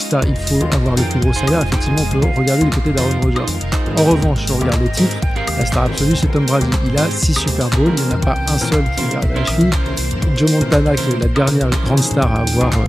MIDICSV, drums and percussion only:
0, 0, Header, 1, 2, 480
1, 0, Start_track
1, 0, Key_signature, -4, "minor"
1, 0, Tempo, 500000
1, 216, Time_signature, 4, 2, 24, 8
1, 12348, End_track
2, 0, Start_track
2, 0, Title_t, "Drums"
2, 104, Note_on_c, 9, 42, 55
2, 200, Note_off_c, 9, 42, 0
2, 211, Note_on_c, 9, 69, 55
2, 214, Note_on_c, 9, 36, 119
2, 214, Note_on_c, 9, 42, 55
2, 216, Note_on_c, 9, 63, 95
2, 307, Note_off_c, 9, 69, 0
2, 310, Note_off_c, 9, 36, 0
2, 310, Note_off_c, 9, 42, 0
2, 312, Note_off_c, 9, 63, 0
2, 344, Note_on_c, 9, 42, 28
2, 344, Note_on_c, 9, 69, 26
2, 440, Note_off_c, 9, 42, 0
2, 440, Note_off_c, 9, 69, 0
2, 453, Note_on_c, 9, 46, 114
2, 456, Note_on_c, 9, 69, 106
2, 549, Note_off_c, 9, 46, 0
2, 552, Note_off_c, 9, 69, 0
2, 583, Note_on_c, 9, 42, 57
2, 586, Note_on_c, 9, 63, 61
2, 590, Note_on_c, 9, 69, 43
2, 679, Note_off_c, 9, 42, 0
2, 682, Note_off_c, 9, 63, 0
2, 686, Note_off_c, 9, 69, 0
2, 691, Note_on_c, 9, 69, 56
2, 693, Note_on_c, 9, 42, 57
2, 694, Note_on_c, 9, 36, 121
2, 695, Note_on_c, 9, 39, 127
2, 787, Note_off_c, 9, 69, 0
2, 789, Note_off_c, 9, 42, 0
2, 790, Note_off_c, 9, 36, 0
2, 791, Note_off_c, 9, 39, 0
2, 824, Note_on_c, 9, 42, 28
2, 830, Note_on_c, 9, 69, 26
2, 920, Note_off_c, 9, 42, 0
2, 926, Note_off_c, 9, 69, 0
2, 931, Note_on_c, 9, 69, 89
2, 933, Note_on_c, 9, 46, 106
2, 940, Note_on_c, 9, 63, 97
2, 1027, Note_off_c, 9, 69, 0
2, 1029, Note_off_c, 9, 46, 0
2, 1036, Note_off_c, 9, 63, 0
2, 1064, Note_on_c, 9, 42, 55
2, 1067, Note_on_c, 9, 69, 45
2, 1160, Note_off_c, 9, 42, 0
2, 1163, Note_off_c, 9, 69, 0
2, 1175, Note_on_c, 9, 36, 122
2, 1176, Note_on_c, 9, 42, 57
2, 1179, Note_on_c, 9, 69, 51
2, 1271, Note_off_c, 9, 36, 0
2, 1272, Note_off_c, 9, 42, 0
2, 1275, Note_off_c, 9, 69, 0
2, 1306, Note_on_c, 9, 42, 28
2, 1310, Note_on_c, 9, 69, 29
2, 1402, Note_off_c, 9, 42, 0
2, 1406, Note_off_c, 9, 69, 0
2, 1415, Note_on_c, 9, 46, 107
2, 1415, Note_on_c, 9, 63, 58
2, 1415, Note_on_c, 9, 76, 59
2, 1421, Note_on_c, 9, 69, 87
2, 1511, Note_off_c, 9, 46, 0
2, 1511, Note_off_c, 9, 63, 0
2, 1511, Note_off_c, 9, 76, 0
2, 1517, Note_off_c, 9, 69, 0
2, 1539, Note_on_c, 9, 69, 46
2, 1546, Note_on_c, 9, 42, 54
2, 1635, Note_off_c, 9, 69, 0
2, 1642, Note_off_c, 9, 42, 0
2, 1655, Note_on_c, 9, 36, 120
2, 1656, Note_on_c, 9, 42, 57
2, 1658, Note_on_c, 9, 39, 124
2, 1658, Note_on_c, 9, 69, 55
2, 1751, Note_off_c, 9, 36, 0
2, 1752, Note_off_c, 9, 42, 0
2, 1754, Note_off_c, 9, 39, 0
2, 1754, Note_off_c, 9, 69, 0
2, 1787, Note_on_c, 9, 42, 28
2, 1788, Note_on_c, 9, 63, 92
2, 1790, Note_on_c, 9, 69, 31
2, 1883, Note_off_c, 9, 42, 0
2, 1884, Note_off_c, 9, 63, 0
2, 1886, Note_off_c, 9, 69, 0
2, 1889, Note_on_c, 9, 69, 95
2, 1897, Note_on_c, 9, 46, 110
2, 1985, Note_off_c, 9, 69, 0
2, 1993, Note_off_c, 9, 46, 0
2, 2025, Note_on_c, 9, 69, 44
2, 2026, Note_on_c, 9, 64, 83
2, 2027, Note_on_c, 9, 42, 54
2, 2121, Note_off_c, 9, 69, 0
2, 2122, Note_off_c, 9, 64, 0
2, 2123, Note_off_c, 9, 42, 0
2, 2133, Note_on_c, 9, 69, 50
2, 2135, Note_on_c, 9, 36, 123
2, 2137, Note_on_c, 9, 42, 52
2, 2140, Note_on_c, 9, 63, 92
2, 2229, Note_off_c, 9, 69, 0
2, 2231, Note_off_c, 9, 36, 0
2, 2233, Note_off_c, 9, 42, 0
2, 2236, Note_off_c, 9, 63, 0
2, 2266, Note_on_c, 9, 42, 28
2, 2267, Note_on_c, 9, 69, 27
2, 2362, Note_off_c, 9, 42, 0
2, 2363, Note_off_c, 9, 69, 0
2, 2376, Note_on_c, 9, 46, 115
2, 2378, Note_on_c, 9, 69, 84
2, 2472, Note_off_c, 9, 46, 0
2, 2474, Note_off_c, 9, 69, 0
2, 2506, Note_on_c, 9, 42, 54
2, 2507, Note_on_c, 9, 63, 71
2, 2508, Note_on_c, 9, 69, 37
2, 2602, Note_off_c, 9, 42, 0
2, 2603, Note_off_c, 9, 63, 0
2, 2604, Note_off_c, 9, 69, 0
2, 2614, Note_on_c, 9, 36, 127
2, 2616, Note_on_c, 9, 42, 56
2, 2618, Note_on_c, 9, 39, 127
2, 2618, Note_on_c, 9, 69, 54
2, 2710, Note_off_c, 9, 36, 0
2, 2712, Note_off_c, 9, 42, 0
2, 2714, Note_off_c, 9, 39, 0
2, 2714, Note_off_c, 9, 69, 0
2, 2746, Note_on_c, 9, 42, 28
2, 2753, Note_on_c, 9, 69, 28
2, 2842, Note_off_c, 9, 42, 0
2, 2849, Note_off_c, 9, 69, 0
2, 2855, Note_on_c, 9, 63, 105
2, 2856, Note_on_c, 9, 46, 109
2, 2861, Note_on_c, 9, 69, 89
2, 2951, Note_off_c, 9, 63, 0
2, 2952, Note_off_c, 9, 46, 0
2, 2957, Note_off_c, 9, 69, 0
2, 2986, Note_on_c, 9, 42, 53
2, 2987, Note_on_c, 9, 69, 43
2, 3082, Note_off_c, 9, 42, 0
2, 3083, Note_off_c, 9, 69, 0
2, 3095, Note_on_c, 9, 36, 124
2, 3098, Note_on_c, 9, 42, 53
2, 3103, Note_on_c, 9, 69, 58
2, 3191, Note_off_c, 9, 36, 0
2, 3194, Note_off_c, 9, 42, 0
2, 3199, Note_off_c, 9, 69, 0
2, 3227, Note_on_c, 9, 42, 27
2, 3227, Note_on_c, 9, 76, 60
2, 3231, Note_on_c, 9, 69, 26
2, 3323, Note_off_c, 9, 42, 0
2, 3323, Note_off_c, 9, 76, 0
2, 3327, Note_off_c, 9, 69, 0
2, 3335, Note_on_c, 9, 63, 67
2, 3337, Note_on_c, 9, 46, 107
2, 3342, Note_on_c, 9, 69, 89
2, 3431, Note_off_c, 9, 63, 0
2, 3433, Note_off_c, 9, 46, 0
2, 3438, Note_off_c, 9, 69, 0
2, 3466, Note_on_c, 9, 42, 53
2, 3469, Note_on_c, 9, 69, 38
2, 3562, Note_off_c, 9, 42, 0
2, 3565, Note_off_c, 9, 69, 0
2, 3575, Note_on_c, 9, 36, 122
2, 3577, Note_on_c, 9, 42, 54
2, 3577, Note_on_c, 9, 69, 62
2, 3579, Note_on_c, 9, 39, 127
2, 3671, Note_off_c, 9, 36, 0
2, 3673, Note_off_c, 9, 42, 0
2, 3673, Note_off_c, 9, 69, 0
2, 3675, Note_off_c, 9, 39, 0
2, 3704, Note_on_c, 9, 69, 27
2, 3707, Note_on_c, 9, 42, 28
2, 3709, Note_on_c, 9, 63, 103
2, 3800, Note_off_c, 9, 69, 0
2, 3803, Note_off_c, 9, 42, 0
2, 3805, Note_off_c, 9, 63, 0
2, 3815, Note_on_c, 9, 46, 111
2, 3820, Note_on_c, 9, 69, 99
2, 3911, Note_off_c, 9, 46, 0
2, 3916, Note_off_c, 9, 69, 0
2, 3946, Note_on_c, 9, 42, 52
2, 3948, Note_on_c, 9, 64, 77
2, 3949, Note_on_c, 9, 69, 43
2, 4042, Note_off_c, 9, 42, 0
2, 4044, Note_off_c, 9, 64, 0
2, 4045, Note_off_c, 9, 69, 0
2, 4054, Note_on_c, 9, 69, 54
2, 4055, Note_on_c, 9, 36, 127
2, 4056, Note_on_c, 9, 42, 51
2, 4059, Note_on_c, 9, 63, 99
2, 4150, Note_off_c, 9, 69, 0
2, 4151, Note_off_c, 9, 36, 0
2, 4152, Note_off_c, 9, 42, 0
2, 4155, Note_off_c, 9, 63, 0
2, 4186, Note_on_c, 9, 42, 27
2, 4190, Note_on_c, 9, 69, 24
2, 4282, Note_off_c, 9, 42, 0
2, 4286, Note_off_c, 9, 69, 0
2, 4295, Note_on_c, 9, 46, 119
2, 4296, Note_on_c, 9, 69, 88
2, 4391, Note_off_c, 9, 46, 0
2, 4392, Note_off_c, 9, 69, 0
2, 4425, Note_on_c, 9, 42, 51
2, 4425, Note_on_c, 9, 69, 42
2, 4428, Note_on_c, 9, 63, 67
2, 4521, Note_off_c, 9, 42, 0
2, 4521, Note_off_c, 9, 69, 0
2, 4524, Note_off_c, 9, 63, 0
2, 4535, Note_on_c, 9, 36, 124
2, 4535, Note_on_c, 9, 42, 52
2, 4537, Note_on_c, 9, 39, 120
2, 4539, Note_on_c, 9, 69, 51
2, 4631, Note_off_c, 9, 36, 0
2, 4631, Note_off_c, 9, 42, 0
2, 4633, Note_off_c, 9, 39, 0
2, 4635, Note_off_c, 9, 69, 0
2, 4666, Note_on_c, 9, 42, 27
2, 4667, Note_on_c, 9, 69, 25
2, 4762, Note_off_c, 9, 42, 0
2, 4763, Note_off_c, 9, 69, 0
2, 4769, Note_on_c, 9, 69, 89
2, 4774, Note_on_c, 9, 63, 106
2, 4775, Note_on_c, 9, 46, 116
2, 4865, Note_off_c, 9, 69, 0
2, 4870, Note_off_c, 9, 63, 0
2, 4871, Note_off_c, 9, 46, 0
2, 4903, Note_on_c, 9, 69, 36
2, 4907, Note_on_c, 9, 42, 52
2, 4999, Note_off_c, 9, 69, 0
2, 5003, Note_off_c, 9, 42, 0
2, 5015, Note_on_c, 9, 36, 127
2, 5015, Note_on_c, 9, 69, 55
2, 5016, Note_on_c, 9, 42, 51
2, 5111, Note_off_c, 9, 36, 0
2, 5111, Note_off_c, 9, 69, 0
2, 5112, Note_off_c, 9, 42, 0
2, 5142, Note_on_c, 9, 69, 27
2, 5146, Note_on_c, 9, 42, 25
2, 5238, Note_off_c, 9, 69, 0
2, 5242, Note_off_c, 9, 42, 0
2, 5256, Note_on_c, 9, 46, 110
2, 5256, Note_on_c, 9, 63, 61
2, 5256, Note_on_c, 9, 76, 59
2, 5259, Note_on_c, 9, 69, 77
2, 5352, Note_off_c, 9, 46, 0
2, 5352, Note_off_c, 9, 63, 0
2, 5352, Note_off_c, 9, 76, 0
2, 5355, Note_off_c, 9, 69, 0
2, 5387, Note_on_c, 9, 42, 50
2, 5387, Note_on_c, 9, 69, 41
2, 5483, Note_off_c, 9, 42, 0
2, 5483, Note_off_c, 9, 69, 0
2, 5496, Note_on_c, 9, 36, 122
2, 5497, Note_on_c, 9, 42, 51
2, 5497, Note_on_c, 9, 69, 51
2, 5499, Note_on_c, 9, 39, 123
2, 5592, Note_off_c, 9, 36, 0
2, 5593, Note_off_c, 9, 42, 0
2, 5593, Note_off_c, 9, 69, 0
2, 5595, Note_off_c, 9, 39, 0
2, 5626, Note_on_c, 9, 42, 26
2, 5627, Note_on_c, 9, 63, 107
2, 5628, Note_on_c, 9, 69, 25
2, 5722, Note_off_c, 9, 42, 0
2, 5723, Note_off_c, 9, 63, 0
2, 5724, Note_off_c, 9, 69, 0
2, 5734, Note_on_c, 9, 69, 82
2, 5737, Note_on_c, 9, 46, 112
2, 5830, Note_off_c, 9, 69, 0
2, 5833, Note_off_c, 9, 46, 0
2, 5866, Note_on_c, 9, 42, 50
2, 5866, Note_on_c, 9, 64, 85
2, 5872, Note_on_c, 9, 69, 36
2, 5962, Note_off_c, 9, 42, 0
2, 5962, Note_off_c, 9, 64, 0
2, 5968, Note_off_c, 9, 69, 0
2, 5974, Note_on_c, 9, 69, 48
2, 5976, Note_on_c, 9, 36, 124
2, 5977, Note_on_c, 9, 42, 50
2, 5979, Note_on_c, 9, 63, 93
2, 6070, Note_off_c, 9, 69, 0
2, 6072, Note_off_c, 9, 36, 0
2, 6073, Note_off_c, 9, 42, 0
2, 6075, Note_off_c, 9, 63, 0
2, 6108, Note_on_c, 9, 42, 25
2, 6108, Note_on_c, 9, 69, 21
2, 6204, Note_off_c, 9, 42, 0
2, 6204, Note_off_c, 9, 69, 0
2, 6218, Note_on_c, 9, 46, 114
2, 6218, Note_on_c, 9, 69, 80
2, 6314, Note_off_c, 9, 46, 0
2, 6314, Note_off_c, 9, 69, 0
2, 6346, Note_on_c, 9, 42, 52
2, 6348, Note_on_c, 9, 69, 40
2, 6349, Note_on_c, 9, 63, 67
2, 6442, Note_off_c, 9, 42, 0
2, 6444, Note_off_c, 9, 69, 0
2, 6445, Note_off_c, 9, 63, 0
2, 6453, Note_on_c, 9, 69, 49
2, 6456, Note_on_c, 9, 36, 127
2, 6457, Note_on_c, 9, 42, 52
2, 6459, Note_on_c, 9, 39, 121
2, 6549, Note_off_c, 9, 69, 0
2, 6552, Note_off_c, 9, 36, 0
2, 6553, Note_off_c, 9, 42, 0
2, 6555, Note_off_c, 9, 39, 0
2, 6587, Note_on_c, 9, 42, 25
2, 6591, Note_on_c, 9, 69, 27
2, 6683, Note_off_c, 9, 42, 0
2, 6687, Note_off_c, 9, 69, 0
2, 6690, Note_on_c, 9, 69, 90
2, 6694, Note_on_c, 9, 63, 100
2, 6697, Note_on_c, 9, 46, 112
2, 6786, Note_off_c, 9, 69, 0
2, 6790, Note_off_c, 9, 63, 0
2, 6793, Note_off_c, 9, 46, 0
2, 6821, Note_on_c, 9, 69, 40
2, 6827, Note_on_c, 9, 42, 53
2, 6917, Note_off_c, 9, 69, 0
2, 6923, Note_off_c, 9, 42, 0
2, 6930, Note_on_c, 9, 69, 46
2, 6936, Note_on_c, 9, 36, 118
2, 6938, Note_on_c, 9, 42, 53
2, 7026, Note_off_c, 9, 69, 0
2, 7032, Note_off_c, 9, 36, 0
2, 7034, Note_off_c, 9, 42, 0
2, 7062, Note_on_c, 9, 69, 23
2, 7067, Note_on_c, 9, 42, 26
2, 7067, Note_on_c, 9, 76, 62
2, 7158, Note_off_c, 9, 69, 0
2, 7163, Note_off_c, 9, 42, 0
2, 7163, Note_off_c, 9, 76, 0
2, 7170, Note_on_c, 9, 63, 61
2, 7176, Note_on_c, 9, 46, 107
2, 7183, Note_on_c, 9, 69, 79
2, 7266, Note_off_c, 9, 63, 0
2, 7272, Note_off_c, 9, 46, 0
2, 7279, Note_off_c, 9, 69, 0
2, 7305, Note_on_c, 9, 46, 61
2, 7311, Note_on_c, 9, 69, 38
2, 7401, Note_off_c, 9, 46, 0
2, 7407, Note_off_c, 9, 69, 0
2, 7415, Note_on_c, 9, 42, 52
2, 7416, Note_on_c, 9, 36, 119
2, 7417, Note_on_c, 9, 39, 115
2, 7417, Note_on_c, 9, 69, 50
2, 7511, Note_off_c, 9, 42, 0
2, 7512, Note_off_c, 9, 36, 0
2, 7513, Note_off_c, 9, 39, 0
2, 7513, Note_off_c, 9, 69, 0
2, 7546, Note_on_c, 9, 42, 26
2, 7550, Note_on_c, 9, 69, 26
2, 7552, Note_on_c, 9, 63, 103
2, 7642, Note_off_c, 9, 42, 0
2, 7646, Note_off_c, 9, 69, 0
2, 7648, Note_off_c, 9, 63, 0
2, 7654, Note_on_c, 9, 46, 111
2, 7670, Note_on_c, 9, 69, 84
2, 7750, Note_off_c, 9, 46, 0
2, 7766, Note_off_c, 9, 69, 0
2, 7784, Note_on_c, 9, 42, 49
2, 7787, Note_on_c, 9, 69, 34
2, 7797, Note_on_c, 9, 64, 76
2, 7880, Note_off_c, 9, 42, 0
2, 7883, Note_off_c, 9, 69, 0
2, 7893, Note_off_c, 9, 64, 0
2, 7895, Note_on_c, 9, 42, 51
2, 7896, Note_on_c, 9, 36, 120
2, 7896, Note_on_c, 9, 63, 85
2, 7896, Note_on_c, 9, 69, 49
2, 7991, Note_off_c, 9, 42, 0
2, 7992, Note_off_c, 9, 36, 0
2, 7992, Note_off_c, 9, 63, 0
2, 7992, Note_off_c, 9, 69, 0
2, 8025, Note_on_c, 9, 42, 26
2, 8029, Note_on_c, 9, 69, 22
2, 8121, Note_off_c, 9, 42, 0
2, 8125, Note_off_c, 9, 69, 0
2, 8135, Note_on_c, 9, 69, 90
2, 8136, Note_on_c, 9, 46, 114
2, 8231, Note_off_c, 9, 69, 0
2, 8232, Note_off_c, 9, 46, 0
2, 8265, Note_on_c, 9, 42, 52
2, 8270, Note_on_c, 9, 69, 36
2, 8272, Note_on_c, 9, 63, 65
2, 8361, Note_off_c, 9, 42, 0
2, 8366, Note_off_c, 9, 69, 0
2, 8368, Note_off_c, 9, 63, 0
2, 8375, Note_on_c, 9, 36, 125
2, 8376, Note_on_c, 9, 42, 52
2, 8378, Note_on_c, 9, 39, 121
2, 8379, Note_on_c, 9, 69, 56
2, 8471, Note_off_c, 9, 36, 0
2, 8472, Note_off_c, 9, 42, 0
2, 8474, Note_off_c, 9, 39, 0
2, 8475, Note_off_c, 9, 69, 0
2, 8506, Note_on_c, 9, 42, 27
2, 8514, Note_on_c, 9, 69, 24
2, 8602, Note_off_c, 9, 42, 0
2, 8610, Note_off_c, 9, 69, 0
2, 8612, Note_on_c, 9, 69, 86
2, 8616, Note_on_c, 9, 63, 95
2, 8617, Note_on_c, 9, 46, 102
2, 8708, Note_off_c, 9, 69, 0
2, 8712, Note_off_c, 9, 63, 0
2, 8713, Note_off_c, 9, 46, 0
2, 8745, Note_on_c, 9, 69, 35
2, 8747, Note_on_c, 9, 42, 52
2, 8841, Note_off_c, 9, 69, 0
2, 8843, Note_off_c, 9, 42, 0
2, 8848, Note_on_c, 9, 69, 53
2, 8855, Note_on_c, 9, 36, 115
2, 8855, Note_on_c, 9, 42, 53
2, 8944, Note_off_c, 9, 69, 0
2, 8951, Note_off_c, 9, 36, 0
2, 8951, Note_off_c, 9, 42, 0
2, 8983, Note_on_c, 9, 69, 24
2, 8986, Note_on_c, 9, 42, 25
2, 9079, Note_off_c, 9, 69, 0
2, 9082, Note_off_c, 9, 42, 0
2, 9095, Note_on_c, 9, 46, 105
2, 9095, Note_on_c, 9, 76, 61
2, 9097, Note_on_c, 9, 63, 56
2, 9098, Note_on_c, 9, 69, 78
2, 9191, Note_off_c, 9, 46, 0
2, 9191, Note_off_c, 9, 76, 0
2, 9193, Note_off_c, 9, 63, 0
2, 9194, Note_off_c, 9, 69, 0
2, 9225, Note_on_c, 9, 42, 51
2, 9229, Note_on_c, 9, 69, 37
2, 9321, Note_off_c, 9, 42, 0
2, 9325, Note_off_c, 9, 69, 0
2, 9334, Note_on_c, 9, 36, 113
2, 9335, Note_on_c, 9, 42, 50
2, 9337, Note_on_c, 9, 39, 115
2, 9338, Note_on_c, 9, 69, 54
2, 9430, Note_off_c, 9, 36, 0
2, 9431, Note_off_c, 9, 42, 0
2, 9433, Note_off_c, 9, 39, 0
2, 9434, Note_off_c, 9, 69, 0
2, 9462, Note_on_c, 9, 63, 91
2, 9466, Note_on_c, 9, 42, 26
2, 9468, Note_on_c, 9, 69, 26
2, 9558, Note_off_c, 9, 63, 0
2, 9562, Note_off_c, 9, 42, 0
2, 9564, Note_off_c, 9, 69, 0
2, 9570, Note_on_c, 9, 69, 95
2, 9575, Note_on_c, 9, 46, 105
2, 9666, Note_off_c, 9, 69, 0
2, 9671, Note_off_c, 9, 46, 0
2, 9706, Note_on_c, 9, 42, 50
2, 9708, Note_on_c, 9, 69, 39
2, 9718, Note_on_c, 9, 64, 78
2, 9802, Note_off_c, 9, 42, 0
2, 9804, Note_off_c, 9, 69, 0
2, 9812, Note_on_c, 9, 69, 49
2, 9814, Note_off_c, 9, 64, 0
2, 9814, Note_on_c, 9, 36, 118
2, 9816, Note_on_c, 9, 42, 52
2, 9818, Note_on_c, 9, 63, 97
2, 9908, Note_off_c, 9, 69, 0
2, 9910, Note_off_c, 9, 36, 0
2, 9912, Note_off_c, 9, 42, 0
2, 9914, Note_off_c, 9, 63, 0
2, 9943, Note_on_c, 9, 69, 23
2, 9946, Note_on_c, 9, 42, 27
2, 10039, Note_off_c, 9, 69, 0
2, 10042, Note_off_c, 9, 42, 0
2, 10050, Note_on_c, 9, 69, 93
2, 10056, Note_on_c, 9, 46, 104
2, 10146, Note_off_c, 9, 69, 0
2, 10152, Note_off_c, 9, 46, 0
2, 10186, Note_on_c, 9, 42, 54
2, 10186, Note_on_c, 9, 63, 65
2, 10189, Note_on_c, 9, 69, 36
2, 10282, Note_off_c, 9, 42, 0
2, 10282, Note_off_c, 9, 63, 0
2, 10285, Note_off_c, 9, 69, 0
2, 10294, Note_on_c, 9, 36, 118
2, 10294, Note_on_c, 9, 69, 54
2, 10296, Note_on_c, 9, 42, 54
2, 10298, Note_on_c, 9, 39, 112
2, 10390, Note_off_c, 9, 36, 0
2, 10390, Note_off_c, 9, 69, 0
2, 10392, Note_off_c, 9, 42, 0
2, 10394, Note_off_c, 9, 39, 0
2, 10426, Note_on_c, 9, 42, 28
2, 10431, Note_on_c, 9, 69, 28
2, 10522, Note_off_c, 9, 42, 0
2, 10527, Note_off_c, 9, 69, 0
2, 10533, Note_on_c, 9, 69, 93
2, 10534, Note_on_c, 9, 46, 102
2, 10546, Note_on_c, 9, 63, 89
2, 10629, Note_off_c, 9, 69, 0
2, 10630, Note_off_c, 9, 46, 0
2, 10642, Note_off_c, 9, 63, 0
2, 10665, Note_on_c, 9, 42, 54
2, 10666, Note_on_c, 9, 69, 39
2, 10761, Note_off_c, 9, 42, 0
2, 10762, Note_off_c, 9, 69, 0
2, 10774, Note_on_c, 9, 36, 114
2, 10775, Note_on_c, 9, 42, 55
2, 10780, Note_on_c, 9, 69, 47
2, 10870, Note_off_c, 9, 36, 0
2, 10871, Note_off_c, 9, 42, 0
2, 10876, Note_off_c, 9, 69, 0
2, 10905, Note_on_c, 9, 42, 26
2, 10905, Note_on_c, 9, 76, 66
2, 10907, Note_on_c, 9, 69, 25
2, 11001, Note_off_c, 9, 42, 0
2, 11001, Note_off_c, 9, 76, 0
2, 11003, Note_off_c, 9, 69, 0
2, 11015, Note_on_c, 9, 46, 100
2, 11017, Note_on_c, 9, 63, 57
2, 11021, Note_on_c, 9, 69, 93
2, 11111, Note_off_c, 9, 46, 0
2, 11113, Note_off_c, 9, 63, 0
2, 11117, Note_off_c, 9, 69, 0
2, 11142, Note_on_c, 9, 69, 41
2, 11145, Note_on_c, 9, 42, 51
2, 11238, Note_off_c, 9, 69, 0
2, 11241, Note_off_c, 9, 42, 0
2, 11254, Note_on_c, 9, 36, 111
2, 11256, Note_on_c, 9, 42, 54
2, 11258, Note_on_c, 9, 39, 113
2, 11260, Note_on_c, 9, 69, 53
2, 11350, Note_off_c, 9, 36, 0
2, 11352, Note_off_c, 9, 42, 0
2, 11354, Note_off_c, 9, 39, 0
2, 11356, Note_off_c, 9, 69, 0
2, 11386, Note_on_c, 9, 42, 27
2, 11386, Note_on_c, 9, 63, 91
2, 11393, Note_on_c, 9, 69, 28
2, 11482, Note_off_c, 9, 42, 0
2, 11482, Note_off_c, 9, 63, 0
2, 11489, Note_off_c, 9, 69, 0
2, 11493, Note_on_c, 9, 69, 102
2, 11495, Note_on_c, 9, 46, 105
2, 11589, Note_off_c, 9, 69, 0
2, 11591, Note_off_c, 9, 46, 0
2, 11625, Note_on_c, 9, 42, 51
2, 11625, Note_on_c, 9, 69, 37
2, 11626, Note_on_c, 9, 64, 76
2, 11721, Note_off_c, 9, 42, 0
2, 11721, Note_off_c, 9, 69, 0
2, 11722, Note_off_c, 9, 64, 0
2, 11734, Note_on_c, 9, 36, 114
2, 11734, Note_on_c, 9, 69, 58
2, 11735, Note_on_c, 9, 42, 54
2, 11739, Note_on_c, 9, 63, 89
2, 11830, Note_off_c, 9, 36, 0
2, 11830, Note_off_c, 9, 69, 0
2, 11831, Note_off_c, 9, 42, 0
2, 11835, Note_off_c, 9, 63, 0
2, 11864, Note_on_c, 9, 42, 28
2, 11864, Note_on_c, 9, 69, 29
2, 11960, Note_off_c, 9, 42, 0
2, 11960, Note_off_c, 9, 69, 0
2, 11973, Note_on_c, 9, 46, 107
2, 11976, Note_on_c, 9, 69, 90
2, 12069, Note_off_c, 9, 46, 0
2, 12072, Note_off_c, 9, 69, 0
2, 12104, Note_on_c, 9, 42, 56
2, 12111, Note_on_c, 9, 69, 42
2, 12113, Note_on_c, 9, 63, 58
2, 12200, Note_off_c, 9, 42, 0
2, 12207, Note_off_c, 9, 69, 0
2, 12209, Note_off_c, 9, 63, 0
2, 12213, Note_on_c, 9, 42, 56
2, 12214, Note_on_c, 9, 36, 120
2, 12215, Note_on_c, 9, 39, 123
2, 12218, Note_on_c, 9, 69, 53
2, 12309, Note_off_c, 9, 42, 0
2, 12310, Note_off_c, 9, 36, 0
2, 12311, Note_off_c, 9, 39, 0
2, 12314, Note_off_c, 9, 69, 0
2, 12348, End_track
0, 0, End_of_file